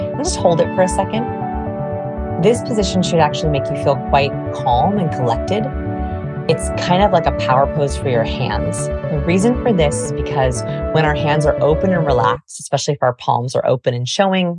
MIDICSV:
0, 0, Header, 1, 4, 480
1, 0, Start_track
1, 0, Key_signature, 2, "major"
1, 0, Tempo, 508475
1, 367, Time_signature, 4, 2, 24, 8
1, 11675, End_track
2, 0, Start_track
2, 0, Title_t, "Soft synth lead"
2, 0, Program_c, 0, 80
2, 0, Note_on_c, 0, 74, 100
2, 131, Note_on_c, 0, 81, 106
2, 145, Note_off_c, 0, 74, 0
2, 370, Note_on_c, 0, 83, 119
2, 384, Note_off_c, 0, 81, 0
2, 603, Note_off_c, 0, 83, 0
2, 609, Note_on_c, 0, 81, 110
2, 1055, Note_off_c, 0, 81, 0
2, 1091, Note_on_c, 0, 79, 99
2, 1331, Note_on_c, 0, 78, 104
2, 1346, Note_off_c, 0, 79, 0
2, 1570, Note_on_c, 0, 74, 103
2, 1584, Note_off_c, 0, 78, 0
2, 2049, Note_on_c, 0, 78, 97
2, 2064, Note_off_c, 0, 74, 0
2, 2285, Note_off_c, 0, 78, 0
2, 2291, Note_on_c, 0, 76, 107
2, 3009, Note_on_c, 0, 74, 90
2, 3024, Note_off_c, 0, 76, 0
2, 3249, Note_on_c, 0, 76, 95
2, 3263, Note_off_c, 0, 74, 0
2, 3728, Note_on_c, 0, 78, 89
2, 3742, Note_off_c, 0, 76, 0
2, 4088, Note_off_c, 0, 78, 0
2, 4209, Note_on_c, 0, 74, 98
2, 4688, Note_on_c, 0, 78, 90
2, 4703, Note_off_c, 0, 74, 0
2, 4930, Note_on_c, 0, 76, 86
2, 4944, Note_off_c, 0, 78, 0
2, 5168, Note_on_c, 0, 78, 89
2, 5182, Note_off_c, 0, 76, 0
2, 5888, Note_off_c, 0, 78, 0
2, 6127, Note_on_c, 0, 76, 122
2, 6846, Note_on_c, 0, 74, 107
2, 6860, Note_off_c, 0, 76, 0
2, 7567, Note_off_c, 0, 74, 0
2, 8046, Note_on_c, 0, 74, 98
2, 8524, Note_on_c, 0, 73, 95
2, 8538, Note_off_c, 0, 74, 0
2, 9004, Note_on_c, 0, 71, 93
2, 9019, Note_off_c, 0, 73, 0
2, 9486, Note_on_c, 0, 69, 89
2, 9500, Note_off_c, 0, 71, 0
2, 9846, Note_off_c, 0, 69, 0
2, 9966, Note_on_c, 0, 76, 113
2, 10443, Note_on_c, 0, 74, 99
2, 10457, Note_off_c, 0, 76, 0
2, 10925, Note_on_c, 0, 73, 102
2, 10939, Note_off_c, 0, 74, 0
2, 11399, Note_off_c, 0, 73, 0
2, 11405, Note_on_c, 0, 71, 95
2, 11675, Note_off_c, 0, 71, 0
2, 11675, End_track
3, 0, Start_track
3, 0, Title_t, "Analog synth pad"
3, 0, Program_c, 1, 89
3, 0, Note_on_c, 1, 54, 77
3, 0, Note_on_c, 1, 57, 73
3, 0, Note_on_c, 1, 62, 74
3, 0, Note_on_c, 1, 69, 88
3, 2274, Note_off_c, 1, 69, 0
3, 2287, Note_on_c, 1, 66, 91
3, 6114, Note_off_c, 1, 66, 0
3, 6127, Note_on_c, 1, 69, 89
3, 9953, Note_off_c, 1, 69, 0
3, 9967, Note_on_c, 1, 64, 90
3, 11675, Note_off_c, 1, 54, 0
3, 11675, Note_off_c, 1, 57, 0
3, 11675, Note_off_c, 1, 62, 0
3, 11675, Note_off_c, 1, 64, 0
3, 11675, End_track
4, 0, Start_track
4, 0, Title_t, "Analog synth bass"
4, 0, Program_c, 2, 38
4, 8, Note_on_c, 2, 45, 76
4, 58, Note_off_c, 2, 45, 0
4, 128, Note_on_c, 2, 49, 71
4, 178, Note_off_c, 2, 49, 0
4, 248, Note_on_c, 2, 38, 77
4, 332, Note_off_c, 2, 38, 0
4, 368, Note_on_c, 2, 45, 78
4, 482, Note_off_c, 2, 45, 0
4, 487, Note_on_c, 2, 50, 97
4, 601, Note_off_c, 2, 50, 0
4, 608, Note_on_c, 2, 45, 72
4, 658, Note_off_c, 2, 45, 0
4, 729, Note_on_c, 2, 49, 77
4, 779, Note_off_c, 2, 49, 0
4, 848, Note_on_c, 2, 38, 78
4, 932, Note_off_c, 2, 38, 0
4, 968, Note_on_c, 2, 45, 72
4, 1082, Note_off_c, 2, 45, 0
4, 1088, Note_on_c, 2, 50, 98
4, 1201, Note_off_c, 2, 50, 0
4, 1207, Note_on_c, 2, 45, 73
4, 1258, Note_off_c, 2, 45, 0
4, 1328, Note_on_c, 2, 49, 79
4, 1378, Note_off_c, 2, 49, 0
4, 1448, Note_on_c, 2, 38, 76
4, 1532, Note_off_c, 2, 38, 0
4, 1569, Note_on_c, 2, 45, 75
4, 1682, Note_off_c, 2, 45, 0
4, 1689, Note_on_c, 2, 50, 96
4, 1802, Note_off_c, 2, 50, 0
4, 1809, Note_on_c, 2, 45, 82
4, 1859, Note_off_c, 2, 45, 0
4, 1929, Note_on_c, 2, 49, 77
4, 1979, Note_off_c, 2, 49, 0
4, 2048, Note_on_c, 2, 38, 71
4, 2132, Note_off_c, 2, 38, 0
4, 2168, Note_on_c, 2, 45, 78
4, 2282, Note_off_c, 2, 45, 0
4, 2287, Note_on_c, 2, 50, 101
4, 2401, Note_off_c, 2, 50, 0
4, 2407, Note_on_c, 2, 45, 75
4, 2458, Note_off_c, 2, 45, 0
4, 2527, Note_on_c, 2, 49, 72
4, 2578, Note_off_c, 2, 49, 0
4, 2647, Note_on_c, 2, 38, 78
4, 2731, Note_off_c, 2, 38, 0
4, 2767, Note_on_c, 2, 45, 77
4, 2881, Note_off_c, 2, 45, 0
4, 2887, Note_on_c, 2, 50, 96
4, 3001, Note_off_c, 2, 50, 0
4, 3007, Note_on_c, 2, 45, 75
4, 3058, Note_off_c, 2, 45, 0
4, 3128, Note_on_c, 2, 49, 74
4, 3178, Note_off_c, 2, 49, 0
4, 3248, Note_on_c, 2, 38, 76
4, 3332, Note_off_c, 2, 38, 0
4, 3368, Note_on_c, 2, 45, 77
4, 3482, Note_off_c, 2, 45, 0
4, 3487, Note_on_c, 2, 50, 97
4, 3601, Note_off_c, 2, 50, 0
4, 3607, Note_on_c, 2, 45, 74
4, 3658, Note_off_c, 2, 45, 0
4, 3727, Note_on_c, 2, 49, 80
4, 3778, Note_off_c, 2, 49, 0
4, 3848, Note_on_c, 2, 38, 73
4, 3932, Note_off_c, 2, 38, 0
4, 3967, Note_on_c, 2, 45, 71
4, 4081, Note_off_c, 2, 45, 0
4, 4087, Note_on_c, 2, 50, 101
4, 4201, Note_off_c, 2, 50, 0
4, 4207, Note_on_c, 2, 45, 81
4, 4258, Note_off_c, 2, 45, 0
4, 4328, Note_on_c, 2, 49, 76
4, 4378, Note_off_c, 2, 49, 0
4, 4447, Note_on_c, 2, 38, 75
4, 4532, Note_off_c, 2, 38, 0
4, 4567, Note_on_c, 2, 45, 75
4, 4681, Note_off_c, 2, 45, 0
4, 4687, Note_on_c, 2, 50, 95
4, 4801, Note_off_c, 2, 50, 0
4, 4806, Note_on_c, 2, 45, 74
4, 4857, Note_off_c, 2, 45, 0
4, 4927, Note_on_c, 2, 49, 76
4, 4978, Note_off_c, 2, 49, 0
4, 5047, Note_on_c, 2, 38, 71
4, 5131, Note_off_c, 2, 38, 0
4, 5167, Note_on_c, 2, 45, 76
4, 5281, Note_off_c, 2, 45, 0
4, 5288, Note_on_c, 2, 50, 100
4, 5401, Note_off_c, 2, 50, 0
4, 5406, Note_on_c, 2, 38, 74
4, 5491, Note_off_c, 2, 38, 0
4, 5526, Note_on_c, 2, 45, 96
4, 5611, Note_off_c, 2, 45, 0
4, 5646, Note_on_c, 2, 38, 81
4, 5731, Note_off_c, 2, 38, 0
4, 5766, Note_on_c, 2, 42, 73
4, 5881, Note_off_c, 2, 42, 0
4, 5886, Note_on_c, 2, 50, 72
4, 5971, Note_off_c, 2, 50, 0
4, 6006, Note_on_c, 2, 50, 74
4, 6057, Note_off_c, 2, 50, 0
4, 6126, Note_on_c, 2, 49, 83
4, 6177, Note_off_c, 2, 49, 0
4, 6247, Note_on_c, 2, 38, 75
4, 6331, Note_off_c, 2, 38, 0
4, 6368, Note_on_c, 2, 45, 77
4, 6482, Note_off_c, 2, 45, 0
4, 6487, Note_on_c, 2, 50, 100
4, 6601, Note_off_c, 2, 50, 0
4, 6608, Note_on_c, 2, 38, 80
4, 6658, Note_off_c, 2, 38, 0
4, 6728, Note_on_c, 2, 49, 73
4, 6778, Note_off_c, 2, 49, 0
4, 6847, Note_on_c, 2, 38, 73
4, 6931, Note_off_c, 2, 38, 0
4, 6967, Note_on_c, 2, 45, 74
4, 7081, Note_off_c, 2, 45, 0
4, 7087, Note_on_c, 2, 50, 98
4, 7201, Note_off_c, 2, 50, 0
4, 7207, Note_on_c, 2, 38, 78
4, 7258, Note_off_c, 2, 38, 0
4, 7327, Note_on_c, 2, 49, 76
4, 7378, Note_off_c, 2, 49, 0
4, 7447, Note_on_c, 2, 38, 77
4, 7531, Note_off_c, 2, 38, 0
4, 7567, Note_on_c, 2, 45, 82
4, 7681, Note_off_c, 2, 45, 0
4, 7687, Note_on_c, 2, 50, 101
4, 7801, Note_off_c, 2, 50, 0
4, 7806, Note_on_c, 2, 38, 74
4, 7857, Note_off_c, 2, 38, 0
4, 7926, Note_on_c, 2, 49, 77
4, 7977, Note_off_c, 2, 49, 0
4, 8047, Note_on_c, 2, 38, 83
4, 8131, Note_off_c, 2, 38, 0
4, 8167, Note_on_c, 2, 45, 75
4, 8281, Note_off_c, 2, 45, 0
4, 8287, Note_on_c, 2, 50, 103
4, 8401, Note_off_c, 2, 50, 0
4, 8407, Note_on_c, 2, 38, 79
4, 8458, Note_off_c, 2, 38, 0
4, 8526, Note_on_c, 2, 49, 82
4, 8577, Note_off_c, 2, 49, 0
4, 8646, Note_on_c, 2, 38, 70
4, 8731, Note_off_c, 2, 38, 0
4, 8766, Note_on_c, 2, 45, 74
4, 8881, Note_off_c, 2, 45, 0
4, 8886, Note_on_c, 2, 50, 94
4, 9000, Note_off_c, 2, 50, 0
4, 9007, Note_on_c, 2, 38, 79
4, 9058, Note_off_c, 2, 38, 0
4, 9126, Note_on_c, 2, 49, 75
4, 9177, Note_off_c, 2, 49, 0
4, 9246, Note_on_c, 2, 38, 76
4, 9331, Note_off_c, 2, 38, 0
4, 9366, Note_on_c, 2, 45, 73
4, 9481, Note_off_c, 2, 45, 0
4, 9486, Note_on_c, 2, 50, 101
4, 9601, Note_off_c, 2, 50, 0
4, 9607, Note_on_c, 2, 38, 74
4, 9657, Note_off_c, 2, 38, 0
4, 9726, Note_on_c, 2, 49, 71
4, 9777, Note_off_c, 2, 49, 0
4, 9846, Note_on_c, 2, 38, 76
4, 9931, Note_off_c, 2, 38, 0
4, 9966, Note_on_c, 2, 45, 82
4, 10080, Note_off_c, 2, 45, 0
4, 10086, Note_on_c, 2, 50, 99
4, 10201, Note_off_c, 2, 50, 0
4, 10206, Note_on_c, 2, 38, 75
4, 10257, Note_off_c, 2, 38, 0
4, 10326, Note_on_c, 2, 49, 78
4, 10377, Note_off_c, 2, 49, 0
4, 10445, Note_on_c, 2, 38, 77
4, 10531, Note_off_c, 2, 38, 0
4, 10566, Note_on_c, 2, 45, 73
4, 10681, Note_off_c, 2, 45, 0
4, 10686, Note_on_c, 2, 50, 100
4, 10800, Note_off_c, 2, 50, 0
4, 10806, Note_on_c, 2, 38, 72
4, 10857, Note_off_c, 2, 38, 0
4, 10926, Note_on_c, 2, 49, 82
4, 10977, Note_off_c, 2, 49, 0
4, 11046, Note_on_c, 2, 38, 75
4, 11131, Note_off_c, 2, 38, 0
4, 11166, Note_on_c, 2, 45, 72
4, 11281, Note_off_c, 2, 45, 0
4, 11286, Note_on_c, 2, 50, 99
4, 11400, Note_off_c, 2, 50, 0
4, 11407, Note_on_c, 2, 38, 83
4, 11458, Note_off_c, 2, 38, 0
4, 11526, Note_on_c, 2, 49, 77
4, 11577, Note_off_c, 2, 49, 0
4, 11675, End_track
0, 0, End_of_file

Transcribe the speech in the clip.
and just hold it for a second. This position should actually make you feel quite calm and collected. It's kind of like a power pose for your hands. The reason for this is because when our hands are open and relaxed, especially if our palms are open and showing,